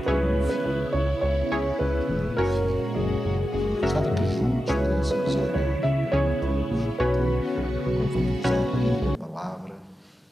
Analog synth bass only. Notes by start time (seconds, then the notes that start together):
0.08 C#2
0.65 C#2
0.94 C#2
1.23 C#2
1.52 C#2
1.81 C#2
2.09 E1
2.38 F#1
2.96 F#1
3.25 F#1
3.54 F#1
3.83 F#1
4.11 F#1
4.40 B1
4.69 C#2
5.27 C#2
5.56 C#2
5.84 C#2
6.13 C#2
6.42 C#2
6.71 A#1
7.00 B1
7.58 B1
7.86 B1
8.15 B1
8.44 B1
8.73 B1
9.02 B1